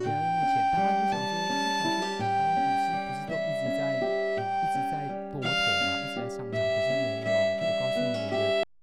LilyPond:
<<
  \new Staff \with { instrumentName = "Fiddle" } { \time 12/8 \key a \dorian \tempo 4. = 56 g''4. a''4. g''4. e''4. | g''4 r8 f''4 r8 e''4 e''8 e''4 e''8 | }
  \new Staff \with { instrumentName = "Steel-string acoustic guitar" } { \time 12/8 \key a \dorian << { r8 cis'8 g4 cis'8 e'16 g'8. cis'8 g4 cis'8 g'8 | r8 cis'8 g4 cis'8 g'4 cis'8 g4 b16 cis'16 g'8 | } \\ { a,4 r8 e4 r8 a,4 r8 e4 r8 | a,4 r8 e4 r8 a,4 r8 e4 r8 | } >> }
>>